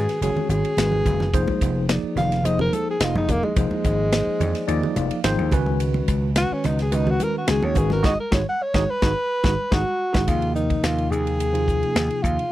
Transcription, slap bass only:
0.21 F#1
0.35 muted slap bass stroke
0.49 G#1
0.77 G#1
1.05 F#1
1.33 F1
1.61 F1
2.03 muted slap bass stroke
2.16 F1
2.44 F1
3.00 F1
3.15 F1
3.56 F1
3.71 muted slap bass stroke
3.85 G#1
4.27 muted slap bass stroke
4.40 F2
4.68 D#2
4.82 muted slap bass stroke
4.96 F1
5.24 G#1
5.38 D#2
5.52 C#2
6.08 C#2
6.51 muted slap bass stroke
6.64 C#2
6.92 C#2
7.48 C#2
7.63 D#2
7.76 G#1
8.04 G#1
8.32 G#1
8.74 G#1
9.02 G#1
9.44 G#1
9.72 G#1
10.14 G#1
10.28 D#2
10.83 D#2
11.11 D#2
11.95 D#2
12.24 D#2

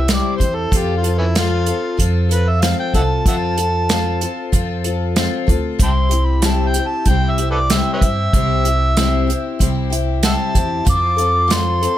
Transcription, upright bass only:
Already playing: C2
0.40 E2
0.73 F2
1.98 F2
2.94 C2
3.26 F2
4.53 F2
5.48 D2
5.80 C2
7.06 C2
8.02 G2
8.33 C2
9.60 C2
10.55 E2
10.87 F2

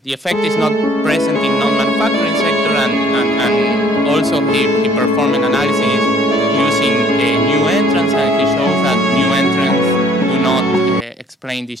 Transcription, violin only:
0.31 A4
1.10 B4
1.35 C#5
2.14 D5
2.40 C#5
2.92 G#4
4.48 A4
5.27 B4
5.54 C#5
6.31 D5
6.58 C#5
7.09 G#4
8.13 E5
8.66 C#5
9.70 B4
10.22 A4
10.74 C#5

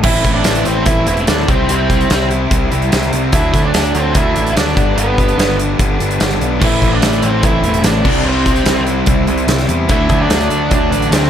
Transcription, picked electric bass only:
0.04 A1
0.24 A1
0.46 A1
0.66 A1
0.87 A1
1.07 E1
1.28 D2
1.48 C2
1.69 C2
2.10 C2
2.51 C2
2.72 C2
2.93 C2
3.13 C2
3.33 D2
3.54 D2
3.74 D2
3.95 D2
4.15 D2
4.36 A1
4.56 D2
4.77 G1
4.97 G1
5.37 G1
5.79 G1
6.00 G1
6.21 G1
6.41 B1
6.61 A1
6.82 A1
7.03 A1
7.23 A1
7.43 A1
7.63 E1
7.84 A1
8.05 C2
8.25 C2
8.66 C2
9.07 C2
9.28 C2
9.48 C2
9.68 E2
9.89 D2
10.09 D2
10.29 D2
10.51 D2
10.71 D2
10.91 A1
11.11 D2

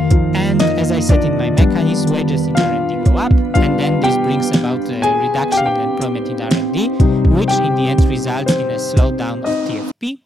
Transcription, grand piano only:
Already playing: F4 G4 F5 G5
0.10 F3 D#4 F4
0.60 D#4 D#5
1.10 D4 D5
1.58 G3 B3 D4
2.55 F4 F5
3.54 G3 B3 D4 F4 F5
4.04 G4 G5
5.02 G#4 G#5
5.52 G4 G5
5.57 F5
5.66 G4 G5
7.00 C3 G3 D#4
7.48 G4 G5
8.46 C4 C5
9.44 D#4 D#5

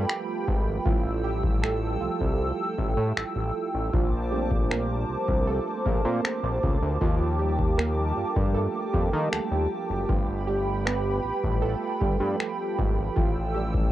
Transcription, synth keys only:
Already playing: F3 G3 A3 B3 F4 G4 A4 A#4 B4
0.85 F3 G3 A3 E4 F4
1.24 G3 G4
1.62 A3 A4
2.01 F3 F4
2.79 G3 A3 E4
3.85 G4
3.93 F3 F4
4.32 G3 A3 C4 D4 G4
4.70 A#3 A#4
5.47 A3 A4
5.86 A#3 A#4
6.05 C4 C5
7.01 F3 F4
7.39 G3 G4
7.78 A#3 A#4
8.17 G3 D4 F4 A4
8.54 A3 A4
8.93 G3 G4
9.12 F3 F4
10.09 F3 A3 B3 F4
10.47 G3 G4
10.85 B3 B4
11.62 A3 B3 F4 A4
12.00 G3 G4
12.20 F3 F4
13.16 F3 F4
13.54 G3 G4

